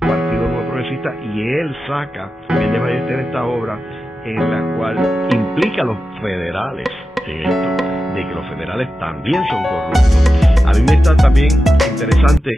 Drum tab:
CC |----------------|----------------|----------------|----------------|
HH |----------------|----------------|----------------|----------------|
SH |----------------|----------------|----------------|----------------|
CP |----------------|----------------|----------------|----------------|
SD |----------------|----------------|--r-r-------r-r-|--r-------------|
BD |----------------|----------------|----------------|----------------|

CC |x---------------|
HH |--x---x---x---x-|
SH |xxxxxxxxxxxxxxxx|
CP |------------x---|
SD |--r-r-------r-r-|
BD |o--o----o-------|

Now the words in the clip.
Partido Nuevo Progresista y él saca, Méndez Ballester, esta obra en la cual implica a los federales en esto, de que los federales también son corruptos. A mí me está también interesante